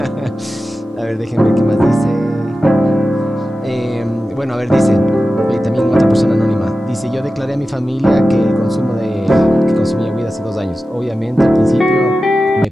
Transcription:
0.00 0.67 A2 medium
0.00 0.68 D3 medium
0.00 0.68 G3 medium
0.00 0.68 C4 medium
0.00 0.68 F4 medium
1.37 1.79 A2 medium
1.37 1.79 D3 medium
1.37 1.80 G3 medium
1.37 1.80 C4 medium
1.37 1.80 F4 medium
1.80 2.50 A#2 medium
1.80 2.50 D#3 medium
1.80 2.51 G#3 medium
1.80 2.51 C#4 medium
1.80 2.51 F4 medium
2.63 4.01 A2 medium
2.63 4.02 D3 medium
2.63 4.02 G3 medium
2.63 4.02 C4 medium
2.63 4.02 E4 medium
4.70 5.76 A2 medium
4.70 5.76 D3 medium
4.70 5.76 G3 medium
4.70 5.13 C4 medium
4.70 5.14 E4 medium
5.13 5.35 G4 medium
5.37 5.77 C4 medium
5.37 5.76 A4 medium
5.77 5.94 E4 soft
5.77 6.17 C5 medium
5.93 7.33 A2 medium
5.93 7.34 D3 medium
5.93 7.34 G3 medium
5.93 7.34 C4 medium
5.93 7.34 E4 medium
8.04 9.09 A2 medium
8.04 9.09 D3 medium
8.04 9.10 G3 medium
8.04 9.10 C4 medium
8.04 9.10 E4 medium
9.28 10.67 D3 medium
9.28 9.36 E3 medium
9.28 10.68 A3 medium
9.28 10.68 C4 medium
9.28 10.68 E4 medium
9.35 10.71 F#3 medium
11.37 12.43 D3 medium
11.37 12.43 F#3 medium
11.37 12.43 A3 medium
11.37 12.44 C4 medium
11.37 12.44 E4 medium
11.80 12.22 F#4 medium
12.23 12.65 G4 medium

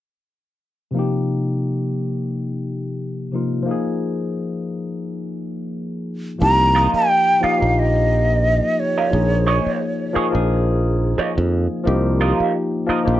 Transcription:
0.91 3.27 C3 medium
0.91 3.28 F3 soft
0.91 3.29 A#3 medium
0.97 3.30 D#4 medium
0.97 3.31 G4 medium
3.32 3.66 C3 soft
3.32 3.61 F3 soft
3.32 3.65 A#3 soft
3.32 3.67 D#4 soft
3.36 3.68 F4 soft
3.63 6.33 F3 medium
3.63 6.35 A#3 medium
3.68 6.36 D#4 soft
3.68 6.38 G#4 medium
6.39 6.86 C2 medium
6.39 7.31 F3 medium
6.39 7.32 A#3 soft
6.39 7.32 D#4 medium
6.39 7.33 G4 medium
6.39 6.90 A#5 loud
6.75 7.06 F4 medium
6.75 7.06 A#4 medium
6.75 7.07 D#5 medium
6.94 7.45 G5 medium
6.94 muted fingered electric bass stroke soft
7.40 7.58 F3 medium
7.40 7.58 A#3 medium
7.40 7.59 D#4 medium
7.40 7.53 F4 soft
7.40 7.59 G4 medium
7.40 7.53 A#4 soft
7.40 7.54 D#5 soft
7.40 7.81 F5 medium
7.40 muted fingered electric bass stroke soft
7.59 8.60 A#1 medium
7.59 8.79 F3 medium
7.59 8.80 A#3 medium
7.59 8.81 D#4 medium
7.63 8.82 A#4 medium
7.79 8.81 D#5 medium
8.80 10.15 C#5 medium
8.98 9.07 F4 soft
8.98 9.06 A#4 soft
8.98 9.06 D#5 soft
9.10 9.58 A#1 medium
9.10 10.03 F3 medium
9.10 10.04 A#3 medium
9.10 10.05 D#4 medium
9.14 10.05 G#4 medium
9.47 9.78 G#4 medium
9.47 9.78 C#5 medium
9.47 9.79 D#5 medium
9.66 muted fingered electric bass stroke soft
10.13 10.29 F3 medium
10.13 10.31 A#3 medium
10.13 10.31 D#4 medium
10.13 10.26 G#4 medium
10.13 10.32 G#4 medium
10.13 10.26 C#5 soft
10.13 10.26 D#5 medium
10.13 muted fingered electric bass stroke soft
10.31 11.52 F3 medium
10.31 11.53 A#3 medium
10.31 11.53 D#4 medium
10.35 11.14 A#1 medium
10.35 11.54 G#4 medium
11.18 11.31 G#4 medium
11.18 11.32 C#5 medium
11.18 11.32 D#5 medium
11.18 muted fingered electric bass stroke soft
11.38 11.66 F2 medium
11.84 12.32 C2 medium
11.84 12.76 F3 medium
11.84 12.77 A#3 medium
11.84 12.78 D#4 medium
11.84 12.78 G4 medium
12.21 12.52 F4 medium
12.21 12.52 A#4 medium
12.21 12.52 D#5 medium
12.40 muted fingered electric bass stroke soft
12.86 13.02 F3 medium
12.86 13.04 A#3 medium
12.86 13.04 D#4 medium
12.86 12.99 F4 medium
12.86 12.99 A#4 medium
12.86 13.05 A#4 medium
12.86 12.99 D#5 medium
12.86 muted fingered electric bass stroke soft
13.03 13.20 F3 medium
13.03 13.20 A#3 medium
13.03 13.20 D#4 medium
13.08 13.20 A#1 medium
13.08 13.13 F4 medium
13.14 13.20 G4 medium

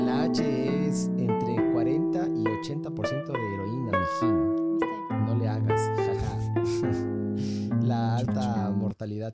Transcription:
0.00 1.56 B2 medium
0.00 0.36 A3 medium
0.00 0.37 D#4 soft
0.00 0.38 G4 medium
0.38 1.56 A3 soft
0.38 1.53 D#4 soft
0.68 1.53 F#3 medium
1.29 1.54 A4 medium
1.57 5.09 E3 medium
1.57 4.20 E4 soft
1.57 5.06 G4 soft
1.57 2.45 B4 medium
2.46 2.62 B4 medium
3.04 3.20 D5 medium
3.35 3.93 B4 medium
3.93 4.80 C#5 medium
4.22 5.05 E4 medium
4.82 5.68 B4 loud
5.10 6.80 A2 medium
5.10 6.81 C4 soft
5.70 6.84 A4 medium
5.98 6.14 G4 medium
6.56 8.58 F4 medium
6.83 7.70 G#2 medium
6.83 8.54 G#3 soft
6.83 8.54 C4 soft
7.71 8.28 A#2 medium
8.28 8.56 G#2 medium
8.56 8.91 G2 medium

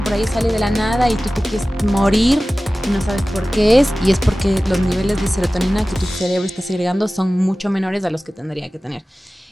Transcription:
0.00 5.92 C4 medium
0.00 5.92 F4 medium
0.00 5.95 F4 medium
0.00 5.96 C5 medium
0.00 5.96 F5 medium
0.00 0.40 G5 medium
0.06 0.39 F1 loud
0.06 snare loud
0.06 closed hi-hat medium
0.15 snare medium
0.23 kick medium
0.23 closed hi-hat medium
0.32 snare medium
0.41 0.74 F1 medium
0.41 3.17 F5 medium
0.41 kick loud
0.41 closed hi-hat medium
0.49 snare medium
0.58 closed hi-hat medium
0.67 closed hi-hat soft
0.75 1.26 D#1 loud
0.75 snare loud
0.75 closed hi-hat medium
0.93 closed hi-hat medium
1.01 snare medium
1.10 closed hi-hat medium
1.19 snare soft
1.27 1.78 F1 medium
1.27 closed hi-hat medium
1.36 kick loud
1.36 snare medium
1.45 snare loud
1.45 closed hi-hat medium
1.53 snare soft
1.62 kick medium
1.62 closed hi-hat medium
1.79 2.30 F1 loud
1.79 kick loud
1.79 closed hi-hat medium
1.88 snare soft
1.97 closed hi-hat medium
2.06 closed hi-hat soft
2.14 snare loud
2.14 closed hi-hat medium
2.32 snare loud
2.32 closed hi-hat medium
2.40 snare soft
2.49 kick loud
2.49 snare soft
2.49 closed hi-hat medium
2.58 snare loud
2.58 closed hi-hat medium
2.66 3.17 F1 medium
2.66 kick loud
2.66 closed hi-hat medium
2.75 snare soft
2.75 closed hi-hat medium
2.84 snare loud
2.84 closed hi-hat medium
2.92 snare medium
3.01 kick medium
3.01 closed hi-hat medium
3.10 snare medium
3.18 3.52 F1 loud
3.18 5.95 G4 medium
3.18 kick loud
3.18 closed hi-hat medium
3.27 snare medium
3.36 closed hi-hat medium
3.44 closed hi-hat soft
3.53 4.04 D#1 loud
3.53 snare loud
3.53 closed hi-hat medium
3.53 closed hi-hat loud
3.70 snare soft
3.70 closed hi-hat medium
3.79 snare medium
3.88 closed hi-hat medium
3.88 closed hi-hat loud
3.96 snare soft
4.05 4.56 F1 medium
4.05 closed hi-hat medium
4.14 kick loud
4.14 snare medium
4.22 snare loud
4.22 closed hi-hat medium
4.22 closed hi-hat loud
4.31 snare medium
4.40 kick medium
4.40 closed hi-hat medium
4.57 5.08 F1 loud
4.57 kick loud
4.57 closed hi-hat loud
4.57 closed hi-hat medium
4.66 snare soft
4.74 snare medium
4.74 closed hi-hat medium
4.83 closed hi-hat soft
4.92 snare loud
4.92 closed hi-hat loud
4.92 closed hi-hat medium
5.09 5.60 F1 loud
5.09 closed hi-hat medium
5.18 snare soft
5.26 kick loud
5.26 closed hi-hat loud
5.44 kick loud
5.44 snare loud
5.44 closed hi-hat medium
5.53 closed hi-hat soft
5.61 5.77 F1 loud
5.61 snare loud
5.61 closed hi-hat loud
5.61 closed hi-hat medium
5.78 5.94 F1 loud
5.78 kick medium
5.78 snare soft
5.78 closed hi-hat medium
5.87 snare soft
5.96 6.12 F1 loud
5.96 7.30 F4 medium
5.96 kick loud
5.96 crash medium
6.01 7.31 C5 medium
6.06 7.30 G5 medium

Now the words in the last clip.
por ahí sale de la nada y tú te quieres morir y no sabes por qué es. Y es porque los niveles de serotonina que tu cerebro está segregando son mucho menores a los que tendría que tener.